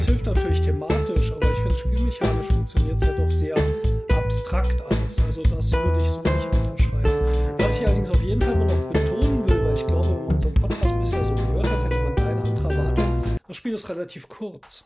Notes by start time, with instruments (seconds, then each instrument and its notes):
0.07 fingered electric bass A1, kick, closed hi-hat
0.21 fingered electric bass A1
0.35 hollow-body jazz guitar G4, kick, closed hi-hat
0.49 fingered electric bass E2
0.62 closed hi-hat
0.90 fingered electric bass D2, hollow-body jazz guitar A4, snare, closed hi-hat
1.16 fingered electric bass A1, kick, closed hi-hat
1.42 fingered electric bass A1, hollow-body jazz guitar B4, kick, closed hi-hat
1.57 fingered electric bass A1
1.70 kick, closed hi-hat
1.85 fingered electric bass B1
1.97 closed hi-hat
2.21 fingered electric bass A1, hollow-body jazz guitar G4, snare, closed hi-hat
2.50 fingered electric bass A1, kick, closed hi-hat
2.76 fingered electric bass A1, kick, closed hi-hat
2.91 fingered electric bass A1
3.02 hollow-body jazz guitar G4, kick, closed hi-hat
3.18 fingered electric bass E2
3.30 closed hi-hat
3.56 fingered electric bass D2, hollow-body jazz guitar A4, snare, closed hi-hat
3.84 fingered electric bass A1, kick, closed hi-hat
4.09 fingered electric bass A1, hollow-body jazz guitar B4, kick, closed hi-hat
4.25 fingered electric bass A1
4.37 closed hi-hat
4.51 fingered electric bass B1
4.64 closed hi-hat
4.91 fingered electric bass A1, snare, closed hi-hat
5.18 fingered electric bass A1, kick, snare, closed hi-hat
5.44 fingered electric bass A1, kick, closed hi-hat
5.59 fingered electric bass A1
5.72 trombone E3, hollow-body jazz guitar B4, kick, closed hi-hat
5.86 fingered electric bass E2
5.99 closed hi-hat
6.24 fingered electric bass D2, trombone E3, hollow-body jazz guitar C5, snare, closed hi-hat
6.52 fingered electric bass A1, kick, snare, closed hi-hat
6.80 fingered electric bass A1, kick, closed hi-hat
6.92 fingered electric bass A1
7.05 trombone D3, hollow-body jazz guitar A4, kick, snare, closed hi-hat
7.20 fingered electric bass B1
7.33 closed hi-hat
7.59 fingered electric bass A1, trombone D3, hollow-body jazz guitar B4, snare, closed hi-hat
7.87 fingered electric bass A1, kick, closed hi-hat
8.14 fingered electric bass A1, kick, closed hi-hat
8.28 fingered electric bass A1
8.41 trombone C3, hollow-body jazz guitar G4, kick, snare, closed hi-hat
8.54 fingered electric bass E2
8.68 snare, closed hi-hat
8.94 fingered electric bass D2, trombone C3, hollow-body jazz guitar A4, snare, closed hi-hat
9.22 fingered electric bass A1, kick, snare, closed hi-hat
9.48 fingered electric bass A1, trombone C3, hollow-body jazz guitar A4, kick, closed hi-hat
9.61 fingered electric bass A1
9.76 closed hi-hat
9.88 fingered electric bass E2
10.03 closed hi-hat
10.29 fingered electric bass D2, high tom
10.43 kick
10.56 fingered electric bass A1, kick
10.70 snare
10.83 fingered electric bass A1, trombone B2, hollow-body jazz guitar F4, kick, closed hi-hat
11.08 fingered electric bass F1, trombone B2, snare, closed hi-hat
11.13 hollow-body jazz guitar G4
11.21 fingered electric bass A1
11.37 snare, closed hi-hat
11.49 fingered electric bass B1
11.64 trombone D3, hollow-body jazz guitar B4, snare, closed hi-hat
11.90 trombone D3, hollow-body jazz guitar B4, closed hi-hat
12.17 fingered electric bass A2, trombone B2, hollow-body jazz guitar G4, kick, closed hi-hat
12.43 fingered electric bass A2, closed hi-hat
12.58 fingered electric bass D2
12.70 trombone B2, hollow-body jazz guitar G4, closed hi-hat
12.84 fingered electric bass B1
12.97 trombone B2, hollow-body jazz guitar F4, snare, closed hi-hat
13.25 fingered electric bass A1, snare, closed hi-hat